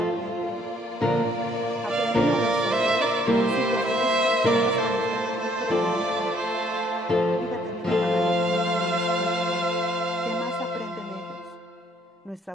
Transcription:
Already playing: violin section A3 F4 C5
0.46 violin section A#3 D5
1.01 nylon-string guitar A#2 D3 F3 A#3 D4 A#4
1.89 violin D5, erhu F5
2.14 nylon-string guitar A#2 D3 F3 A#3 D4 A#4, violin A#4, erhu D5
2.71 violin section A#3 E4 C5, violin C5, erhu E5
3.02 violin A#4, erhu D5
3.21 violin A#4, erhu D5
3.27 nylon-string guitar C3 G3 A#3 E4 A#4, violin G4, erhu C5
3.85 violin C5, erhu E5
4.44 nylon-string guitar C3 G3 A#3 E4 A#4, violin A#4, erhu D5
4.78 violin A4, erhu C5
5.04 violin section A3 F4
5.39 violin A4, erhu C5
5.70 nylon-string guitar F3 C4 F4 A4, violin A4, erhu D5
6.36 violin A4, erhu C5
7.09 nylon-string guitar F3 C4 F4 A4
7.84 nylon-string guitar F3 C4, violin section A3 F4 C5, violin C5, erhu F5
7.89 nylon-string guitar F4 A4

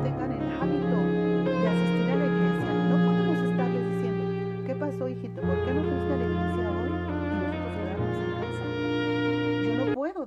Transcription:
Already playing: harp C4 D#4
0.00 harp C#2
0.19 harp D#4
0.40 harp C4, viola D#4
0.61 harp F3, viola G4
0.82 harp C4, viola G#4
1.03 harp D#4
1.24 harp C4
1.46 harp F3, viola C5
1.67 harp C4, viola A#4
1.92 harp D#4
2.13 harp C4, viola G#4
2.39 harp F3
2.59 harp A#1 F3 A#3 C#4 F4, viola G#4
3.58 viola G4
5.40 harp F2, viola G#4
5.64 harp G#3
5.84 harp C4, viola F4
6.07 harp D#4
6.27 harp F4
6.48 harp D#4
6.69 harp C4
6.89 harp D#4
7.09 viola D4, harp F4
7.32 harp D#4
7.52 harp C4, viola D#4
7.75 harp G#3
7.97 harp A#2, viola F4
8.20 harp A#3
8.42 harp C4, viola A#4
8.63 harp D4
8.84 harp F4
9.05 harp D4
9.26 harp C4
9.46 harp D4
9.66 harp F4
9.86 harp D4, viola G#4

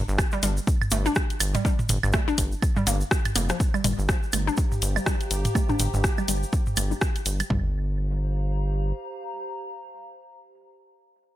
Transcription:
0.08 analog synth bass G1, shaker
0.18 kick, cross-stick, high woodblock, shaker
0.32 synth arpeggio sound G3, shaker
0.43 analog synth bass G1, synth arpeggio sound G3, closed hi-hat, shaker
0.57 shaker
0.67 kick, shaker
0.82 high tom, high woodblock, shaker
0.91 analog synth bass G1, synth arpeggio sound A3, closed hi-hat, shaker
1.06 synth arpeggio sound D4, shaker
1.15 kick, cross-stick, shaker
1.30 closed hi-hat, shaker
1.40 analog synth bass G1, closed hi-hat, high woodblock, shaker
1.55 synth arpeggio sound G3, closed hi-hat, mid tom, shaker
1.65 synth arpeggio sound G3, kick, shaker
1.79 mid tom, shaker
1.89 analog synth bass G1, closed hi-hat, mid tom, shaker
2.03 analog synth bass G1, high tom, high woodblock, shaker
2.13 synth arpeggio sound A3, kick, cross-stick, shaker
2.28 synth arpeggio sound D4, shaker
2.38 analog synth bass G1, kick, closed hi-hat, shaker
2.52 shaker
2.62 kick, high woodblock, shaker
2.76 synth arpeggio sound G3, high tom, shaker
2.87 analog synth bass G1, synth arpeggio sound A#3, closed hi-hat, shaker
3.01 shaker
3.11 kick, cross-stick, shaker
3.25 closed hi-hat, high tom, high woodblock, shaker
3.36 analog synth bass F1, synth arpeggio sound A#3, closed hi-hat, shaker
3.49 synth arpeggio sound F3, cross-stick, closed hi-hat, shaker
3.60 ambient pad G4, synth texture G4, kick, shaker
3.74 synth arpeggio sound G3, high woodblock, shaker
3.84 analog synth bass G1, synth arpeggio sound G3, closed hi-hat, mid tom, shaker
3.93 ambient pad A#5
3.97 analog synth bass G1, ambient pad F5, shaker
4.05 ambient pad C5, kick, cross-stick, shaker
4.23 shaker
4.33 analog synth bass G1, synth arpeggio sound A3, closed hi-hat, high woodblock, shaker
4.47 synth arpeggio sound D4, shaker
4.57 kick, shaker
4.72 high tom, shaker
4.82 analog synth bass G1, closed hi-hat, shaker
4.96 synth arpeggio sound G3, high woodblock, shaker
5.06 synth arpeggio sound G3, kick, cross-stick, shaker
5.21 closed hi-hat, shaker
5.31 analog synth bass G1, closed hi-hat, shaker
5.45 closed hi-hat, mid tom, shaker
5.55 synth arpeggio sound A3, kick, high woodblock, shaker
5.69 synth arpeggio sound D4, mid tom, shaker
5.79 analog synth bass G1, closed hi-hat, mid tom, shaker
5.94 analog synth bass G1, high tom, shaker
6.04 kick, cross-stick, shaker
6.18 synth arpeggio sound G3, high woodblock, shaker
6.28 analog synth bass G1, synth arpeggio sound G3, closed hi-hat, shaker
6.43 shaker
6.53 kick, shaker
6.66 high tom, shaker
6.77 analog synth bass G1, synth arpeggio sound A3, closed hi-hat, high woodblock, shaker
6.91 synth arpeggio sound D4, shaker
7.01 kick, cross-stick, shaker
7.16 closed hi-hat, shaker
7.26 analog synth bass G1, closed hi-hat, shaker
7.40 synth arpeggio sound G3, closed hi-hat, high woodblock, shaker
7.50 analog synth bass G1, synth arpeggio sound G3, ambient pad G4, kick, floor tom
7.59 ambient pad C5
7.67 ambient pad F5
7.73 ambient pad A#5

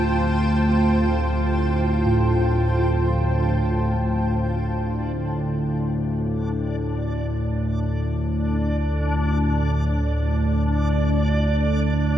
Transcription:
Already playing: synth drone D2 A2, ambient pad F4 C5 G5 A5
2.05 kettle gongs A2
3.94 synth drone D2 A2, synth texture D4 D5

